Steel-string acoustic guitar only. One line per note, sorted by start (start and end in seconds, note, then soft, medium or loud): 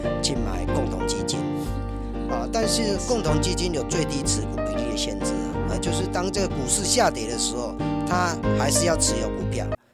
0.03 0.36 G2 medium
0.03 0.36 D3 medium
0.03 0.34 F3 medium
0.03 0.34 A#3 medium
0.03 0.35 D4 medium
0.03 0.35 G4 medium
0.35 0.53 F3 medium
0.35 0.52 A#3 medium
0.35 0.52 D4 medium
0.35 0.51 G4 medium
0.53 0.66 F3 soft
0.53 0.67 A#3 soft
0.53 0.67 D4 soft
0.53 0.67 G4 soft
0.67 0.85 G2 medium
0.67 0.86 D3 medium
0.67 0.86 F3 medium
0.67 0.86 A#3 medium
0.67 0.85 D4 medium
0.67 0.84 G4 medium
0.85 1.18 F3 soft
0.85 1.18 A#3 soft
0.85 1.18 D4 soft
0.85 1.17 G4 soft
1.18 1.31 F3 soft
1.18 1.32 A#3 soft
1.18 1.32 D4 soft
1.18 1.32 G4 soft
1.32 1.65 G2 medium
1.32 1.65 D3 medium
1.32 1.63 F3 medium
1.32 1.64 A#3 medium
1.32 1.65 D4 medium
1.32 1.65 G4 medium
1.64 2.14 F3 soft
1.64 2.14 A#3 soft
1.64 2.13 D4 soft
1.64 2.12 G4 medium
2.14 2.61 F3 soft
2.14 2.61 A#3 soft
2.14 2.62 D4 soft
2.14 2.61 G4 soft
2.62 2.94 G2 medium
2.62 2.95 D3 medium
2.62 2.93 F3 medium
2.62 2.94 A#3 medium
2.62 2.94 D4 medium
2.62 2.95 G4 medium
2.94 3.12 F3 medium
2.94 3.12 A#3 medium
2.94 3.11 D4 medium
2.94 3.10 G4 medium
3.12 3.26 F3 soft
3.12 3.26 A#3 soft
3.12 3.26 D4 soft
3.12 3.26 G4 soft
3.26 3.44 G2 medium
3.26 3.45 D#3 medium
3.26 3.45 G3 medium
3.26 3.44 A#3 medium
3.26 3.44 D4 medium
3.26 3.43 G4 medium
3.44 3.77 G3 soft
3.44 3.76 A#3 soft
3.44 3.76 D4 soft
3.44 3.75 G4 soft
3.76 3.90 G3 soft
3.76 3.91 A#3 soft
3.76 3.91 D4 soft
3.76 3.91 G4 soft
3.91 4.24 G2 medium
3.91 4.24 D#3 medium
3.91 4.22 G3 medium
3.91 4.23 A#3 medium
3.91 4.23 D4 medium
3.91 4.24 G4 medium
4.23 4.41 G3 soft
4.23 4.41 A#3 medium
4.23 4.41 D4 medium
4.23 4.40 G4 medium
4.41 4.74 G3 soft
4.41 4.73 A#3 soft
4.41 4.73 D4 soft
4.41 4.72 G4 soft
4.73 5.20 G3 soft
4.73 5.19 A#3 soft
4.73 5.20 D4 soft
4.73 5.20 G4 soft
5.20 5.53 G2 medium
5.20 5.53 D#3 medium
5.20 5.51 G3 medium
5.20 5.52 A#3 medium
5.20 5.53 D4 medium
5.20 5.53 G4 medium
5.52 5.70 G3 medium
5.52 5.71 A#3 medium
5.52 5.70 D4 medium
5.52 5.70 G4 medium
5.71 5.85 G3 soft
5.71 5.85 A#3 soft
5.71 5.85 D4 soft
5.71 5.85 G4 soft
5.85 6.03 G2 medium
5.85 6.04 D#3 medium
5.85 6.03 G3 medium
5.85 6.02 A#3 medium
5.85 6.02 D4 medium
5.85 6.01 G4 medium
6.02 6.36 G3 soft
6.02 6.35 D4 soft
6.02 6.34 G4 soft
6.35 6.49 G3 soft
6.35 6.49 A#3 soft
6.35 6.50 D4 soft
6.35 6.50 G4 medium
6.50 6.82 G2 medium
6.50 6.82 D#3 medium
6.50 6.81 G3 medium
6.50 6.81 A#3 medium
6.50 6.82 D4 medium
6.50 6.83 G4 medium
6.82 7.32 G3 medium
6.82 7.32 A#3 medium
6.82 7.32 D4 medium
6.82 7.31 G4 medium
7.32 7.79 G3 soft
7.32 7.79 A#3 soft
7.32 7.79 D4 medium
7.32 7.79 G4 medium
7.79 8.11 G2 medium
7.79 8.12 D#3 medium
7.79 8.10 G3 medium
7.79 8.11 A#3 medium
7.79 8.11 D4 medium
7.79 8.12 G4 medium
8.11 8.29 G3 medium
8.11 8.30 A#3 medium
8.11 8.29 D4 medium
8.11 8.28 G4 medium
8.29 8.44 G3 soft
8.29 8.44 A#3 soft
8.29 8.44 D4 soft
8.29 8.44 G4 soft
8.44 8.62 G#3 medium
8.44 8.62 C4 medium
8.44 8.62 D#4 medium
8.44 8.61 A#4 medium
8.62 8.94 C4 soft
8.62 8.93 D#4 soft
8.62 8.92 A#4 medium
8.93 9.07 C4 soft
8.93 9.07 D#4 soft
8.93 9.08 A#4 medium
9.08 9.39 G#3 medium
9.08 9.40 C4 medium
9.08 9.40 D#4 medium
9.08 9.41 A#4 medium
9.40 9.75 G#3 soft
9.40 9.75 C4 medium
9.40 9.75 D#4 medium
9.40 9.75 A#4 medium